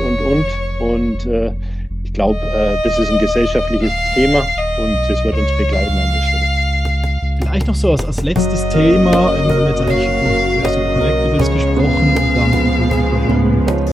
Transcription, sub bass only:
0, 0, Header, 1, 2, 480
1, 0, Start_track
1, 0, Tempo, 759494
1, 1441, Time_signature, 4, 2, 24, 8
1, 8796, End_track
2, 0, Start_track
2, 0, Title_t, "Sub bass"
2, 0, Program_c, 0, 38
2, 0, Note_on_c, 0, 29, 78
2, 694, Note_off_c, 0, 29, 0
2, 720, Note_on_c, 0, 29, 70
2, 1175, Note_off_c, 0, 29, 0
2, 1199, Note_on_c, 0, 29, 71
2, 1438, Note_on_c, 0, 27, 91
2, 1448, Note_off_c, 0, 29, 0
2, 1774, Note_off_c, 0, 27, 0
2, 1798, Note_on_c, 0, 27, 84
2, 2614, Note_off_c, 0, 27, 0
2, 2638, Note_on_c, 0, 27, 76
2, 2863, Note_off_c, 0, 27, 0
2, 2879, Note_on_c, 0, 27, 86
2, 3103, Note_off_c, 0, 27, 0
2, 3120, Note_on_c, 0, 35, 77
2, 3344, Note_off_c, 0, 35, 0
2, 3362, Note_on_c, 0, 37, 89
2, 3697, Note_off_c, 0, 37, 0
2, 3721, Note_on_c, 0, 37, 85
2, 4536, Note_off_c, 0, 37, 0
2, 4562, Note_on_c, 0, 37, 80
2, 5016, Note_off_c, 0, 37, 0
2, 5041, Note_on_c, 0, 29, 81
2, 5264, Note_off_c, 0, 29, 0
2, 5281, Note_on_c, 0, 30, 88
2, 5616, Note_off_c, 0, 30, 0
2, 5638, Note_on_c, 0, 30, 80
2, 6454, Note_off_c, 0, 30, 0
2, 6478, Note_on_c, 0, 30, 78
2, 6703, Note_off_c, 0, 30, 0
2, 6718, Note_on_c, 0, 30, 81
2, 6942, Note_off_c, 0, 30, 0
2, 6957, Note_on_c, 0, 35, 76
2, 7182, Note_off_c, 0, 35, 0
2, 7200, Note_on_c, 0, 37, 89
2, 7535, Note_off_c, 0, 37, 0
2, 7557, Note_on_c, 0, 37, 79
2, 8374, Note_off_c, 0, 37, 0
2, 8397, Note_on_c, 0, 37, 75
2, 8796, Note_off_c, 0, 37, 0
2, 8796, End_track
0, 0, End_of_file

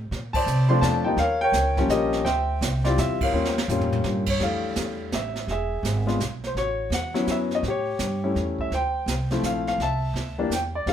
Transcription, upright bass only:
0, 0, Header, 1, 2, 480
1, 0, Start_track
1, 0, Key_signature, -1, "major"
1, 0, Tempo, 358637
1, 149, Time_signature, 3, 2, 24, 8
1, 14619, End_track
2, 0, Start_track
2, 0, Title_t, "Upright bass"
2, 0, Program_c, 0, 32
2, 150, Note_on_c, 0, 46, 75
2, 609, Note_off_c, 0, 46, 0
2, 617, Note_on_c, 0, 48, 98
2, 1082, Note_off_c, 0, 48, 0
2, 1090, Note_on_c, 0, 41, 90
2, 1551, Note_off_c, 0, 41, 0
2, 1559, Note_on_c, 0, 39, 80
2, 2028, Note_off_c, 0, 39, 0
2, 2036, Note_on_c, 0, 37, 88
2, 2504, Note_off_c, 0, 37, 0
2, 2512, Note_on_c, 0, 34, 78
2, 2990, Note_off_c, 0, 34, 0
2, 3015, Note_on_c, 0, 38, 76
2, 3481, Note_off_c, 0, 38, 0
2, 3494, Note_on_c, 0, 36, 93
2, 3960, Note_off_c, 0, 36, 0
2, 3979, Note_on_c, 0, 40, 83
2, 4442, Note_off_c, 0, 40, 0
2, 4455, Note_on_c, 0, 39, 80
2, 4920, Note_off_c, 0, 39, 0
2, 4927, Note_on_c, 0, 41, 93
2, 5395, Note_off_c, 0, 41, 0
2, 5403, Note_on_c, 0, 43, 85
2, 5873, Note_off_c, 0, 43, 0
2, 5888, Note_on_c, 0, 41, 72
2, 6356, Note_off_c, 0, 41, 0
2, 6368, Note_on_c, 0, 40, 80
2, 6836, Note_off_c, 0, 40, 0
2, 6857, Note_on_c, 0, 33, 72
2, 7320, Note_off_c, 0, 33, 0
2, 7326, Note_on_c, 0, 28, 70
2, 7795, Note_off_c, 0, 28, 0
2, 7801, Note_on_c, 0, 32, 86
2, 8273, Note_off_c, 0, 32, 0
2, 8279, Note_on_c, 0, 35, 71
2, 8752, Note_off_c, 0, 35, 0
2, 8760, Note_on_c, 0, 33, 70
2, 9228, Note_off_c, 0, 33, 0
2, 9236, Note_on_c, 0, 40, 86
2, 9712, Note_off_c, 0, 40, 0
2, 9728, Note_on_c, 0, 42, 78
2, 10199, Note_off_c, 0, 42, 0
2, 10207, Note_on_c, 0, 45, 77
2, 10679, Note_off_c, 0, 45, 0
2, 10694, Note_on_c, 0, 43, 87
2, 11163, Note_off_c, 0, 43, 0
2, 11178, Note_on_c, 0, 40, 74
2, 11643, Note_off_c, 0, 40, 0
2, 11651, Note_on_c, 0, 38, 67
2, 12119, Note_off_c, 0, 38, 0
2, 12127, Note_on_c, 0, 36, 79
2, 12603, Note_off_c, 0, 36, 0
2, 12614, Note_on_c, 0, 34, 70
2, 13083, Note_off_c, 0, 34, 0
2, 13091, Note_on_c, 0, 36, 71
2, 13558, Note_off_c, 0, 36, 0
2, 13566, Note_on_c, 0, 38, 88
2, 14044, Note_off_c, 0, 38, 0
2, 14053, Note_on_c, 0, 40, 76
2, 14528, Note_off_c, 0, 40, 0
2, 14539, Note_on_c, 0, 41, 76
2, 14619, Note_off_c, 0, 41, 0
2, 14619, End_track
0, 0, End_of_file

